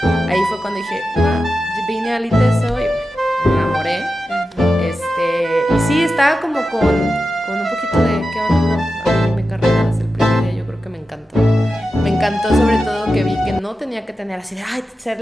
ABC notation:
X:1
M:4/4
L:1/16
Q:1/4=106
K:Am
V:1 name="Violin section"
g2 b4 a2 ^g2 a4 g2 | e2 e d3 c4 g4 f2 | d2 d c3 B6 ^c2 e g | f6 e4 b4 a2 |
[cea]2 z2 [cea]2 z2 [cea]2 z6 | [K:A] e2- e/2 g/2 f3 g2 a2 f g f4 |]
V:2 name="Bandoneon"
g2 b4 a2 ^g2 a4 g2 | e2 e d3 c4 g4 f2 | d2 d c3 B6 ^c2 e g | f6 e4 b4 a2 |
[cea]2 z2 [cea]2 z2 [cea]2 z6 | [K:A] z16 |]
V:3 name="String section"
[CEA]2 z6 [B,E^G]2 z6 | [CEA]2 z6 [CEG]2 z6 | [CFA]2 z6 [^CEA]2 z6 | [DFA]2 z6 [DEA]2 z2 [DE^G]2 z2 |
[CEA]2 z2 [CEA]2 z2 [CEA]2 z6 | [K:A] [CEA]2 z2 [CEA]2 z2 [CDF]2 z2 [CDF]2 z2 |]
V:4 name="Grand piano" clef=bass
[E,,E,A,CA]2 z6 [E,,E,^G,B,^G]2 z6 | [A,,,A,,E,A,CA]2 z6 [G,,,G,,E,G,CG]2 z6 | [F,,F,A,CA]2 z6 [A,,,A,,E,A,^CA]2 z6 | [D,,D,F,A,DA]2 z6 [E,,E,B,DA]2 z2 [E,,E,B,D^G]2 z2 |
[C,E,A,]2 z2 [C,E,A,]2 z2 [C,E,A,]2 z6 | [K:A] [A,,,A,,E,A,CA]2 z2 [E,,,E,,E,A,CA]2 z2 [D,,D,A,CF]2 z2 [A,,,A,,D,A,CF]2 z/2 =C,,/2 ^C,,/2 z/2 |]
V:5 name="Double bass" clef=bass
E,,2 z6 E,,2 z6 | A,,,2 z6 G,,,2 z6 | F,,2 z6 A,,,2 z6 | D,,2 z6 E,,2 z2 E,,2 z2 |
A,,,2 z2 A,,,2 z2 A,,,2 z6 | [K:A] A,,,2 z2 E,,,2 z2 D,,2 z2 A,,,2 C,,2 |]